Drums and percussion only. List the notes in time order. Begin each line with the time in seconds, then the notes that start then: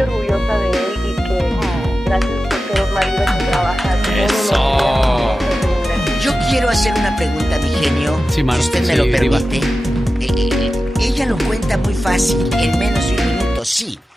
0.29 kick
0.73 snare
1.18 kick
1.40 kick
1.51 mid tom
1.62 snare
1.73 mid tom
1.84 kick
2.07 kick
2.51 snare
2.73 kick
3.17 kick
3.29 mid tom
3.40 snare
3.51 mid tom
3.84 kick
4.29 snare
4.51 kick
4.73 kick
4.95 kick
5.07 mid tom
5.18 snare
5.40 snare
5.51 snare
5.62 kick, closed hi-hat
5.84 closed hi-hat
5.96 mid tom
6.07 snare, closed hi-hat
6.29 closed hi-hat, mid tom
6.40 mid tom
6.51 kick, closed hi-hat
6.73 kick, closed hi-hat
6.96 snare, closed hi-hat
7.18 closed hi-hat
7.40 kick, closed hi-hat
7.62 closed hi-hat
7.73 mid tom
7.84 snare, closed hi-hat
8.07 closed hi-hat, mid tom
8.18 mid tom
8.29 kick, closed hi-hat
8.51 closed hi-hat
8.73 snare, closed hi-hat
8.95 kick, closed hi-hat
9.18 kick, closed hi-hat
9.40 closed hi-hat
9.51 mid tom
9.62 snare, closed hi-hat
9.84 closed hi-hat, mid tom
9.96 mid tom
10.07 kick, closed hi-hat
10.29 kick, closed hi-hat
10.51 snare, closed hi-hat
10.73 closed hi-hat
10.95 kick, closed hi-hat
11.18 closed hi-hat
11.29 mid tom
11.40 snare, closed hi-hat
11.62 closed hi-hat, mid tom
11.73 mid tom
11.84 kick, closed hi-hat, high tom
11.96 high tom
12.07 closed hi-hat, mid tom
12.18 mid tom
12.29 closed hi-hat, mid tom
12.40 mid tom
12.51 closed hi-hat, floor tom
12.62 floor tom
12.73 kick, closed hi-hat
12.95 kick, closed hi-hat, mid tom
13.18 snare, closed hi-hat
13.40 closed hi-hat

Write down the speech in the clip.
orgullosa de él y que gracias por ser un marido que trabaja todos los días y no se rinde. Yo quiero hacer una pregunta mi genio, Sí, Marta, si usted me sí, lo permite. Eh, eh, ella lo cuenta muy fácil, en menos de un minuto, sí.